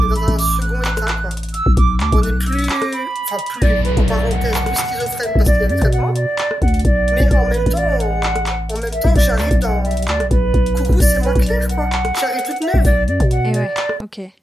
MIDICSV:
0, 0, Header, 1, 5, 480
1, 0, Start_track
1, 0, Key_signature, 2, "minor"
1, 0, Tempo, 461538
1, 1842, Time_signature, 4, 2, 24, 8
1, 14566, End_track
2, 0, Start_track
2, 0, Title_t, "Flute"
2, 0, Program_c, 0, 73
2, 0, Note_on_c, 0, 86, 99
2, 143, Note_off_c, 0, 86, 0
2, 165, Note_on_c, 0, 83, 88
2, 385, Note_off_c, 0, 83, 0
2, 400, Note_on_c, 0, 86, 95
2, 622, Note_off_c, 0, 86, 0
2, 641, Note_on_c, 0, 90, 86
2, 1368, Note_off_c, 0, 90, 0
2, 1600, Note_on_c, 0, 88, 86
2, 1822, Note_off_c, 0, 88, 0
2, 1842, Note_on_c, 0, 86, 109
2, 2063, Note_off_c, 0, 86, 0
2, 2081, Note_on_c, 0, 86, 78
2, 2302, Note_off_c, 0, 86, 0
2, 2323, Note_on_c, 0, 90, 80
2, 2543, Note_off_c, 0, 90, 0
2, 2562, Note_on_c, 0, 88, 66
2, 2783, Note_off_c, 0, 88, 0
2, 2802, Note_on_c, 0, 86, 84
2, 3023, Note_off_c, 0, 86, 0
2, 3043, Note_on_c, 0, 83, 85
2, 3721, Note_off_c, 0, 83, 0
2, 3763, Note_on_c, 0, 74, 108
2, 3983, Note_off_c, 0, 74, 0
2, 4002, Note_on_c, 0, 71, 82
2, 4223, Note_off_c, 0, 71, 0
2, 4243, Note_on_c, 0, 74, 76
2, 4463, Note_off_c, 0, 74, 0
2, 4481, Note_on_c, 0, 78, 81
2, 5400, Note_off_c, 0, 78, 0
2, 5442, Note_on_c, 0, 76, 87
2, 5663, Note_off_c, 0, 76, 0
2, 5683, Note_on_c, 0, 74, 111
2, 5903, Note_off_c, 0, 74, 0
2, 5921, Note_on_c, 0, 74, 79
2, 6142, Note_off_c, 0, 74, 0
2, 6163, Note_on_c, 0, 78, 85
2, 6384, Note_off_c, 0, 78, 0
2, 6402, Note_on_c, 0, 74, 83
2, 6853, Note_off_c, 0, 74, 0
2, 6884, Note_on_c, 0, 78, 89
2, 7104, Note_off_c, 0, 78, 0
2, 7123, Note_on_c, 0, 74, 91
2, 7574, Note_off_c, 0, 74, 0
2, 7602, Note_on_c, 0, 74, 99
2, 7823, Note_off_c, 0, 74, 0
2, 7846, Note_on_c, 0, 71, 82
2, 8065, Note_off_c, 0, 71, 0
2, 8080, Note_on_c, 0, 74, 93
2, 8302, Note_off_c, 0, 74, 0
2, 8321, Note_on_c, 0, 78, 81
2, 8975, Note_off_c, 0, 78, 0
2, 9280, Note_on_c, 0, 76, 82
2, 9502, Note_off_c, 0, 76, 0
2, 9522, Note_on_c, 0, 74, 101
2, 9743, Note_off_c, 0, 74, 0
2, 9761, Note_on_c, 0, 74, 74
2, 9982, Note_off_c, 0, 74, 0
2, 10003, Note_on_c, 0, 78, 75
2, 10223, Note_off_c, 0, 78, 0
2, 10243, Note_on_c, 0, 76, 63
2, 10463, Note_off_c, 0, 76, 0
2, 10482, Note_on_c, 0, 74, 82
2, 10703, Note_off_c, 0, 74, 0
2, 10723, Note_on_c, 0, 71, 84
2, 11401, Note_off_c, 0, 71, 0
2, 11444, Note_on_c, 0, 74, 111
2, 11664, Note_off_c, 0, 74, 0
2, 11682, Note_on_c, 0, 71, 82
2, 11903, Note_off_c, 0, 71, 0
2, 11923, Note_on_c, 0, 74, 78
2, 12143, Note_off_c, 0, 74, 0
2, 12162, Note_on_c, 0, 78, 81
2, 13080, Note_off_c, 0, 78, 0
2, 13122, Note_on_c, 0, 76, 83
2, 13343, Note_off_c, 0, 76, 0
2, 13364, Note_on_c, 0, 74, 109
2, 13584, Note_off_c, 0, 74, 0
2, 13601, Note_on_c, 0, 74, 80
2, 13822, Note_off_c, 0, 74, 0
2, 13843, Note_on_c, 0, 78, 87
2, 14063, Note_off_c, 0, 78, 0
2, 14081, Note_on_c, 0, 74, 81
2, 14533, Note_off_c, 0, 74, 0
2, 14566, End_track
3, 0, Start_track
3, 0, Title_t, "808-style bass"
3, 0, Program_c, 1, 38
3, 0, Note_on_c, 1, 35, 114
3, 162, Note_on_c, 1, 33, 99
3, 178, Note_off_c, 1, 35, 0
3, 283, Note_off_c, 1, 33, 0
3, 289, Note_on_c, 1, 33, 106
3, 1687, Note_off_c, 1, 33, 0
3, 1728, Note_on_c, 1, 35, 106
3, 1837, Note_off_c, 1, 35, 0
3, 1842, Note_on_c, 1, 35, 108
3, 2082, Note_on_c, 1, 38, 102
3, 2098, Note_off_c, 1, 35, 0
3, 2203, Note_off_c, 1, 38, 0
3, 2209, Note_on_c, 1, 35, 111
3, 2802, Note_off_c, 1, 35, 0
3, 3762, Note_on_c, 1, 35, 111
3, 4114, Note_off_c, 1, 35, 0
3, 4129, Note_on_c, 1, 35, 104
3, 4928, Note_off_c, 1, 35, 0
3, 5568, Note_on_c, 1, 35, 107
3, 5677, Note_off_c, 1, 35, 0
3, 5682, Note_on_c, 1, 35, 111
3, 5922, Note_on_c, 1, 42, 101
3, 5938, Note_off_c, 1, 35, 0
3, 6043, Note_off_c, 1, 42, 0
3, 6049, Note_on_c, 1, 47, 103
3, 6510, Note_off_c, 1, 47, 0
3, 6882, Note_on_c, 1, 38, 103
3, 7112, Note_off_c, 1, 38, 0
3, 7122, Note_on_c, 1, 35, 113
3, 7474, Note_off_c, 1, 35, 0
3, 7488, Note_on_c, 1, 35, 105
3, 7597, Note_off_c, 1, 35, 0
3, 7602, Note_on_c, 1, 35, 107
3, 7842, Note_on_c, 1, 33, 103
3, 7858, Note_off_c, 1, 35, 0
3, 7963, Note_off_c, 1, 33, 0
3, 7969, Note_on_c, 1, 33, 104
3, 9367, Note_off_c, 1, 33, 0
3, 9408, Note_on_c, 1, 35, 104
3, 9517, Note_off_c, 1, 35, 0
3, 9522, Note_on_c, 1, 35, 108
3, 9762, Note_on_c, 1, 38, 97
3, 9778, Note_off_c, 1, 35, 0
3, 9883, Note_off_c, 1, 38, 0
3, 9889, Note_on_c, 1, 35, 107
3, 10481, Note_on_c, 1, 38, 99
3, 10497, Note_off_c, 1, 35, 0
3, 10609, Note_on_c, 1, 35, 98
3, 10625, Note_off_c, 1, 38, 0
3, 10716, Note_off_c, 1, 35, 0
3, 10722, Note_on_c, 1, 35, 102
3, 10952, Note_off_c, 1, 35, 0
3, 10962, Note_on_c, 1, 35, 108
3, 11314, Note_off_c, 1, 35, 0
3, 11328, Note_on_c, 1, 35, 103
3, 11437, Note_off_c, 1, 35, 0
3, 11442, Note_on_c, 1, 35, 116
3, 11794, Note_off_c, 1, 35, 0
3, 11809, Note_on_c, 1, 35, 106
3, 12608, Note_off_c, 1, 35, 0
3, 13248, Note_on_c, 1, 35, 104
3, 13357, Note_off_c, 1, 35, 0
3, 13362, Note_on_c, 1, 35, 106
3, 13602, Note_on_c, 1, 42, 98
3, 13618, Note_off_c, 1, 35, 0
3, 13723, Note_off_c, 1, 42, 0
3, 13729, Note_on_c, 1, 47, 100
3, 14190, Note_off_c, 1, 47, 0
3, 14566, End_track
4, 0, Start_track
4, 0, Title_t, "Downlifter"
4, 0, Program_c, 2, 103
4, 3762, Note_on_c, 2, 60, 82
4, 7602, Note_off_c, 2, 60, 0
4, 14566, End_track
5, 0, Start_track
5, 0, Title_t, "Drums"
5, 162, Note_on_c, 9, 42, 63
5, 266, Note_off_c, 9, 42, 0
5, 289, Note_on_c, 9, 36, 91
5, 289, Note_on_c, 9, 42, 61
5, 393, Note_off_c, 9, 36, 0
5, 393, Note_off_c, 9, 42, 0
5, 402, Note_on_c, 9, 42, 85
5, 506, Note_off_c, 9, 42, 0
5, 642, Note_on_c, 9, 42, 79
5, 746, Note_off_c, 9, 42, 0
5, 881, Note_on_c, 9, 39, 123
5, 882, Note_on_c, 9, 42, 57
5, 985, Note_off_c, 9, 39, 0
5, 986, Note_off_c, 9, 42, 0
5, 1009, Note_on_c, 9, 37, 91
5, 1010, Note_on_c, 9, 42, 60
5, 1113, Note_off_c, 9, 37, 0
5, 1114, Note_off_c, 9, 42, 0
5, 1122, Note_on_c, 9, 39, 104
5, 1122, Note_on_c, 9, 42, 70
5, 1226, Note_off_c, 9, 39, 0
5, 1226, Note_off_c, 9, 42, 0
5, 1363, Note_on_c, 9, 42, 73
5, 1426, Note_off_c, 9, 42, 0
5, 1426, Note_on_c, 9, 42, 65
5, 1489, Note_off_c, 9, 42, 0
5, 1489, Note_on_c, 9, 42, 54
5, 1546, Note_off_c, 9, 42, 0
5, 1546, Note_on_c, 9, 42, 43
5, 1602, Note_off_c, 9, 42, 0
5, 1602, Note_on_c, 9, 42, 83
5, 1706, Note_off_c, 9, 42, 0
5, 1728, Note_on_c, 9, 36, 93
5, 1832, Note_off_c, 9, 36, 0
5, 1842, Note_on_c, 9, 36, 116
5, 1842, Note_on_c, 9, 42, 91
5, 1946, Note_off_c, 9, 36, 0
5, 1946, Note_off_c, 9, 42, 0
5, 2082, Note_on_c, 9, 39, 96
5, 2082, Note_on_c, 9, 42, 46
5, 2186, Note_off_c, 9, 39, 0
5, 2186, Note_off_c, 9, 42, 0
5, 2209, Note_on_c, 9, 36, 89
5, 2209, Note_on_c, 9, 42, 74
5, 2313, Note_off_c, 9, 36, 0
5, 2313, Note_off_c, 9, 42, 0
5, 2322, Note_on_c, 9, 42, 86
5, 2426, Note_off_c, 9, 42, 0
5, 2562, Note_on_c, 9, 42, 51
5, 2626, Note_off_c, 9, 42, 0
5, 2626, Note_on_c, 9, 42, 61
5, 2689, Note_off_c, 9, 42, 0
5, 2689, Note_on_c, 9, 42, 69
5, 2745, Note_off_c, 9, 42, 0
5, 2745, Note_on_c, 9, 42, 80
5, 2801, Note_on_c, 9, 39, 123
5, 2802, Note_off_c, 9, 42, 0
5, 2802, Note_on_c, 9, 42, 61
5, 2905, Note_off_c, 9, 39, 0
5, 2906, Note_off_c, 9, 42, 0
5, 2929, Note_on_c, 9, 37, 97
5, 2929, Note_on_c, 9, 42, 60
5, 3033, Note_off_c, 9, 37, 0
5, 3033, Note_off_c, 9, 42, 0
5, 3042, Note_on_c, 9, 42, 70
5, 3146, Note_off_c, 9, 42, 0
5, 3282, Note_on_c, 9, 42, 46
5, 3386, Note_off_c, 9, 42, 0
5, 3409, Note_on_c, 9, 42, 75
5, 3513, Note_off_c, 9, 42, 0
5, 3522, Note_on_c, 9, 42, 76
5, 3602, Note_off_c, 9, 42, 0
5, 3602, Note_on_c, 9, 42, 60
5, 3682, Note_off_c, 9, 42, 0
5, 3682, Note_on_c, 9, 42, 44
5, 3762, Note_off_c, 9, 42, 0
5, 3762, Note_on_c, 9, 36, 113
5, 3762, Note_on_c, 9, 42, 86
5, 3866, Note_off_c, 9, 36, 0
5, 3866, Note_off_c, 9, 42, 0
5, 4002, Note_on_c, 9, 42, 64
5, 4106, Note_off_c, 9, 42, 0
5, 4129, Note_on_c, 9, 36, 87
5, 4129, Note_on_c, 9, 42, 62
5, 4233, Note_off_c, 9, 36, 0
5, 4233, Note_off_c, 9, 42, 0
5, 4242, Note_on_c, 9, 42, 80
5, 4346, Note_off_c, 9, 42, 0
5, 4482, Note_on_c, 9, 42, 78
5, 4586, Note_off_c, 9, 42, 0
5, 4721, Note_on_c, 9, 39, 123
5, 4722, Note_on_c, 9, 42, 57
5, 4825, Note_off_c, 9, 39, 0
5, 4826, Note_off_c, 9, 42, 0
5, 4849, Note_on_c, 9, 37, 91
5, 4849, Note_on_c, 9, 42, 60
5, 4953, Note_off_c, 9, 37, 0
5, 4953, Note_off_c, 9, 42, 0
5, 4962, Note_on_c, 9, 39, 97
5, 4962, Note_on_c, 9, 42, 68
5, 5066, Note_off_c, 9, 39, 0
5, 5066, Note_off_c, 9, 42, 0
5, 5202, Note_on_c, 9, 42, 73
5, 5266, Note_off_c, 9, 42, 0
5, 5266, Note_on_c, 9, 42, 62
5, 5329, Note_off_c, 9, 42, 0
5, 5329, Note_on_c, 9, 42, 52
5, 5386, Note_off_c, 9, 42, 0
5, 5386, Note_on_c, 9, 42, 43
5, 5442, Note_off_c, 9, 42, 0
5, 5442, Note_on_c, 9, 42, 78
5, 5546, Note_off_c, 9, 42, 0
5, 5568, Note_on_c, 9, 36, 90
5, 5672, Note_off_c, 9, 36, 0
5, 5682, Note_on_c, 9, 36, 115
5, 5682, Note_on_c, 9, 42, 88
5, 5786, Note_off_c, 9, 36, 0
5, 5786, Note_off_c, 9, 42, 0
5, 5922, Note_on_c, 9, 42, 45
5, 6026, Note_off_c, 9, 42, 0
5, 6049, Note_on_c, 9, 36, 90
5, 6049, Note_on_c, 9, 42, 73
5, 6153, Note_off_c, 9, 36, 0
5, 6153, Note_off_c, 9, 42, 0
5, 6162, Note_on_c, 9, 42, 82
5, 6266, Note_off_c, 9, 42, 0
5, 6402, Note_on_c, 9, 42, 80
5, 6506, Note_off_c, 9, 42, 0
5, 6641, Note_on_c, 9, 39, 117
5, 6642, Note_on_c, 9, 42, 67
5, 6745, Note_off_c, 9, 39, 0
5, 6746, Note_off_c, 9, 42, 0
5, 6769, Note_on_c, 9, 37, 93
5, 6873, Note_off_c, 9, 37, 0
5, 6882, Note_on_c, 9, 36, 97
5, 6882, Note_on_c, 9, 42, 41
5, 6946, Note_off_c, 9, 42, 0
5, 6946, Note_on_c, 9, 42, 54
5, 6986, Note_off_c, 9, 36, 0
5, 7009, Note_off_c, 9, 42, 0
5, 7009, Note_on_c, 9, 42, 62
5, 7066, Note_off_c, 9, 42, 0
5, 7066, Note_on_c, 9, 42, 71
5, 7122, Note_off_c, 9, 42, 0
5, 7122, Note_on_c, 9, 36, 88
5, 7122, Note_on_c, 9, 42, 72
5, 7226, Note_off_c, 9, 36, 0
5, 7226, Note_off_c, 9, 42, 0
5, 7362, Note_on_c, 9, 42, 73
5, 7466, Note_off_c, 9, 42, 0
5, 7488, Note_on_c, 9, 36, 93
5, 7592, Note_off_c, 9, 36, 0
5, 7602, Note_on_c, 9, 36, 112
5, 7602, Note_on_c, 9, 42, 85
5, 7706, Note_off_c, 9, 36, 0
5, 7706, Note_off_c, 9, 42, 0
5, 7842, Note_on_c, 9, 42, 63
5, 7946, Note_off_c, 9, 42, 0
5, 7969, Note_on_c, 9, 36, 92
5, 7969, Note_on_c, 9, 42, 59
5, 8073, Note_off_c, 9, 36, 0
5, 8073, Note_off_c, 9, 42, 0
5, 8082, Note_on_c, 9, 42, 83
5, 8186, Note_off_c, 9, 42, 0
5, 8322, Note_on_c, 9, 42, 78
5, 8426, Note_off_c, 9, 42, 0
5, 8561, Note_on_c, 9, 39, 121
5, 8562, Note_on_c, 9, 42, 56
5, 8665, Note_off_c, 9, 39, 0
5, 8666, Note_off_c, 9, 42, 0
5, 8689, Note_on_c, 9, 37, 90
5, 8690, Note_on_c, 9, 42, 59
5, 8793, Note_off_c, 9, 37, 0
5, 8794, Note_off_c, 9, 42, 0
5, 8802, Note_on_c, 9, 39, 102
5, 8802, Note_on_c, 9, 42, 68
5, 8906, Note_off_c, 9, 39, 0
5, 8906, Note_off_c, 9, 42, 0
5, 9042, Note_on_c, 9, 42, 75
5, 9106, Note_off_c, 9, 42, 0
5, 9106, Note_on_c, 9, 42, 64
5, 9169, Note_off_c, 9, 42, 0
5, 9169, Note_on_c, 9, 42, 52
5, 9226, Note_off_c, 9, 42, 0
5, 9226, Note_on_c, 9, 42, 43
5, 9282, Note_off_c, 9, 42, 0
5, 9282, Note_on_c, 9, 42, 77
5, 9386, Note_off_c, 9, 42, 0
5, 9408, Note_on_c, 9, 36, 92
5, 9512, Note_off_c, 9, 36, 0
5, 9522, Note_on_c, 9, 36, 113
5, 9522, Note_on_c, 9, 42, 84
5, 9626, Note_off_c, 9, 36, 0
5, 9626, Note_off_c, 9, 42, 0
5, 9762, Note_on_c, 9, 39, 91
5, 9762, Note_on_c, 9, 42, 46
5, 9866, Note_off_c, 9, 39, 0
5, 9866, Note_off_c, 9, 42, 0
5, 9889, Note_on_c, 9, 36, 86
5, 9889, Note_on_c, 9, 42, 73
5, 9993, Note_off_c, 9, 36, 0
5, 9993, Note_off_c, 9, 42, 0
5, 10002, Note_on_c, 9, 42, 84
5, 10106, Note_off_c, 9, 42, 0
5, 10242, Note_on_c, 9, 42, 49
5, 10306, Note_off_c, 9, 42, 0
5, 10306, Note_on_c, 9, 42, 58
5, 10369, Note_off_c, 9, 42, 0
5, 10369, Note_on_c, 9, 42, 70
5, 10425, Note_off_c, 9, 42, 0
5, 10425, Note_on_c, 9, 42, 80
5, 10481, Note_on_c, 9, 39, 120
5, 10482, Note_off_c, 9, 42, 0
5, 10482, Note_on_c, 9, 42, 58
5, 10585, Note_off_c, 9, 39, 0
5, 10586, Note_off_c, 9, 42, 0
5, 10609, Note_on_c, 9, 37, 93
5, 10609, Note_on_c, 9, 42, 58
5, 10713, Note_off_c, 9, 37, 0
5, 10713, Note_off_c, 9, 42, 0
5, 10722, Note_on_c, 9, 36, 93
5, 10722, Note_on_c, 9, 42, 70
5, 10826, Note_off_c, 9, 36, 0
5, 10826, Note_off_c, 9, 42, 0
5, 10962, Note_on_c, 9, 36, 88
5, 10962, Note_on_c, 9, 42, 43
5, 11066, Note_off_c, 9, 36, 0
5, 11066, Note_off_c, 9, 42, 0
5, 11089, Note_on_c, 9, 42, 73
5, 11193, Note_off_c, 9, 42, 0
5, 11202, Note_on_c, 9, 42, 70
5, 11282, Note_off_c, 9, 42, 0
5, 11282, Note_on_c, 9, 42, 57
5, 11328, Note_on_c, 9, 36, 96
5, 11362, Note_off_c, 9, 42, 0
5, 11362, Note_on_c, 9, 42, 43
5, 11432, Note_off_c, 9, 36, 0
5, 11442, Note_off_c, 9, 42, 0
5, 11442, Note_on_c, 9, 36, 114
5, 11442, Note_on_c, 9, 42, 87
5, 11546, Note_off_c, 9, 36, 0
5, 11546, Note_off_c, 9, 42, 0
5, 11682, Note_on_c, 9, 42, 64
5, 11786, Note_off_c, 9, 42, 0
5, 11809, Note_on_c, 9, 36, 85
5, 11809, Note_on_c, 9, 42, 58
5, 11913, Note_off_c, 9, 36, 0
5, 11913, Note_off_c, 9, 42, 0
5, 11922, Note_on_c, 9, 42, 82
5, 12026, Note_off_c, 9, 42, 0
5, 12162, Note_on_c, 9, 42, 78
5, 12266, Note_off_c, 9, 42, 0
5, 12401, Note_on_c, 9, 39, 117
5, 12402, Note_on_c, 9, 42, 58
5, 12505, Note_off_c, 9, 39, 0
5, 12506, Note_off_c, 9, 42, 0
5, 12529, Note_on_c, 9, 37, 90
5, 12529, Note_on_c, 9, 42, 59
5, 12633, Note_off_c, 9, 37, 0
5, 12633, Note_off_c, 9, 42, 0
5, 12642, Note_on_c, 9, 39, 96
5, 12642, Note_on_c, 9, 42, 70
5, 12746, Note_off_c, 9, 39, 0
5, 12746, Note_off_c, 9, 42, 0
5, 12882, Note_on_c, 9, 42, 70
5, 12946, Note_off_c, 9, 42, 0
5, 12946, Note_on_c, 9, 42, 61
5, 13009, Note_off_c, 9, 42, 0
5, 13009, Note_on_c, 9, 42, 53
5, 13066, Note_off_c, 9, 42, 0
5, 13066, Note_on_c, 9, 42, 43
5, 13122, Note_off_c, 9, 42, 0
5, 13122, Note_on_c, 9, 42, 77
5, 13226, Note_off_c, 9, 42, 0
5, 13248, Note_on_c, 9, 36, 93
5, 13352, Note_off_c, 9, 36, 0
5, 13362, Note_on_c, 9, 36, 115
5, 13362, Note_on_c, 9, 42, 85
5, 13466, Note_off_c, 9, 36, 0
5, 13466, Note_off_c, 9, 42, 0
5, 13602, Note_on_c, 9, 42, 46
5, 13706, Note_off_c, 9, 42, 0
5, 13729, Note_on_c, 9, 36, 87
5, 13729, Note_on_c, 9, 42, 75
5, 13833, Note_off_c, 9, 36, 0
5, 13833, Note_off_c, 9, 42, 0
5, 13842, Note_on_c, 9, 42, 83
5, 13946, Note_off_c, 9, 42, 0
5, 14082, Note_on_c, 9, 42, 77
5, 14186, Note_off_c, 9, 42, 0
5, 14321, Note_on_c, 9, 39, 117
5, 14322, Note_on_c, 9, 42, 69
5, 14425, Note_off_c, 9, 39, 0
5, 14426, Note_off_c, 9, 42, 0
5, 14449, Note_on_c, 9, 37, 91
5, 14553, Note_off_c, 9, 37, 0
5, 14566, End_track
0, 0, End_of_file